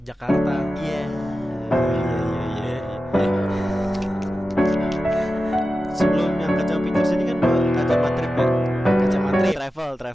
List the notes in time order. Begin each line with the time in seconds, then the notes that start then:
0.28 D2 D3 F#3 D4 C#5
1.71 E2 B2 E3 E4 C5
3.13 G1 G2 G3 F#4 B4
4.57 D2 D3 F#3 D4 C#5
5.05 E5
5.53 F#5
6.00 D2 D3 F#3 D4 C#5
6.47 F#3 D4 C#5
6.94 F#3 D4 C#5
7.42 E2 B2 E3 E4 C5
7.89 B3 E4 D5
8.37 B2 E4 C5
8.85 G1 G2 G3 F#4 B4
9.32 G3 F#4 C#5